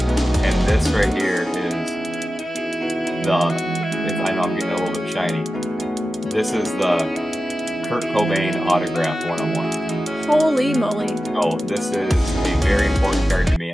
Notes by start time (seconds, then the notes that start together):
Already playing: B1 A3 B3 D#4 F#4 G#4
0.00 closed hi-hat, ride
0.08 A3 B3 D#4 F#4 B4, closed hi-hat
0.17 snare, closed hi-hat, ride
0.26 B1, snare
0.32 A3 B3 D#4 F#4, kick, snare, open hi-hat, ride
0.37 C#5
0.43 snare, ride
0.51 F#1, snare, closed hi-hat, ride
0.61 snare, ride
0.68 D#2, kick, snare, closed hi-hat, ride
0.85 B3, snare, closed hi-hat
0.94 F#1
1.02 B1 A3 B3 D#4 F#4 A4, open hi-hat, ride
1.11 D#4, closed hi-hat
1.19 E3 B3 C#4 D#4 E4 G#4 D#5, closed hi-hat, crash
1.37 closed hi-hat
1.44 B3 C#4 D#4 E4 G#4
1.54 D#4, closed hi-hat
1.69 B3 C#4 E4 D#5, closed hi-hat
1.74 G#4
1.88 closed hi-hat
2.05 closed hi-hat
2.14 closed hi-hat
2.22 closed hi-hat
2.38 E4 F#4, closed hi-hat
2.55 B3 D#4 E4 F#4 G#4, closed hi-hat
2.73 closed hi-hat
2.81 B3 D#4 E4 F#4 B4
2.90 closed hi-hat
3.05 B3 D#4 E4 F#4, closed hi-hat
3.09 C#5
3.24 D#4, closed hi-hat
3.41 closed hi-hat
3.50 F#4, closed hi-hat
3.58 closed hi-hat
3.75 A3 G#4, closed hi-hat
3.83 E4
3.91 A3 C#4 E4 F#4 G#4, closed hi-hat
4.09 closed hi-hat
4.17 A3 C#4 E4 F#4 G#4
4.26 closed hi-hat
4.41 A3 C#4 D#4 E4 F#4, closed hi-hat
4.46 G#4
4.61 C#4, closed hi-hat
4.78 closed hi-hat
4.86 closed hi-hat
4.95 C#4, closed hi-hat
5.12 closed hi-hat
5.27 A3 B3 D#4 F#4 G#4 B4, closed hi-hat
5.46 closed hi-hat
5.53 A3 B3 D#4 F#4 B4
5.63 closed hi-hat
5.78 A3 B3 D#4 F#4, closed hi-hat
5.82 C#5
5.97 closed hi-hat
6.14 closed hi-hat
6.23 C#4, closed hi-hat
6.31 B3, closed hi-hat
6.47 A3 B3 D#4 F#4 A4, closed hi-hat
6.56 D#4
6.64 E3 B3 C#4 D#4 E4 G#4 D#5, closed hi-hat
6.82 closed hi-hat
6.90 B3 C#4 D#4 E4 G#4
6.99 closed hi-hat
7.14 B3 C#4 E4 D#5, closed hi-hat
7.19 G#4
7.33 closed hi-hat
7.50 closed hi-hat
7.59 closed hi-hat
7.67 closed hi-hat
7.84 F#4 G#4, closed hi-hat
8.01 B3 D#4 E4 F#4 G#4, closed hi-hat
8.19 closed hi-hat
8.26 B3 D#4 E4 F#4 B4
8.36 closed hi-hat
8.51 B3 D#4 E4 F#4, closed hi-hat
8.55 C#5
8.70 D#4, closed hi-hat
8.87 closed hi-hat
8.96 F#4, closed hi-hat
9.04 closed hi-hat
9.21 A3, closed hi-hat
9.30 E4
9.37 A3 C#4 E4 F#4 G#4, closed hi-hat
9.55 closed hi-hat
9.63 A3 C#4 E4 F#4 G#4
9.72 closed hi-hat
9.87 A3 C#4 D#4 E4 F#4, closed hi-hat
9.92 G#4
10.06 C#4, closed hi-hat
10.23 closed hi-hat
10.32 closed hi-hat
10.40 C#4, closed hi-hat
10.57 closed hi-hat
10.73 A3 B3 D#4 F#4 G#4, closed hi-hat
10.91 closed hi-hat
10.99 A3 B3 D#4 F#4 B4
11.08 closed hi-hat
11.17 closed hi-hat
11.23 A3 B3 D#4 F#4, closed hi-hat
11.28 C#5
11.42 closed hi-hat
11.51 closed hi-hat
11.59 closed hi-hat
11.68 closed hi-hat
11.76 B3, closed hi-hat
11.94 closed hi-hat
12.02 D#4
12.09 B3 C#4 D#4 E4 G#4 D#6, kick, closed hi-hat, crash, ride, impact
12.20 snare
12.28 closed hi-hat, ride
12.35 B3 C#4 D#4 E4 G#4
12.44 snare, closed hi-hat, ride
12.53 C#2
12.59 B3 C#4 D#4 E4, kick, open hi-hat
12.64 G#4
12.71 ride
12.79 closed hi-hat, ride
12.96 G#1, kick, closed hi-hat, ride
13.04 snare, closed hi-hat
13.12 snare, closed hi-hat, ride
13.30 E1, open hi-hat, ride
13.46 B3 D#4 E4 F#4 G#4, kick, closed hi-hat, ride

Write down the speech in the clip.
And this right here is the it's I know I'm getting a little bit shiny. This is the Kurt Cobain autograph 101. Holy moly. So this is a very important card to me.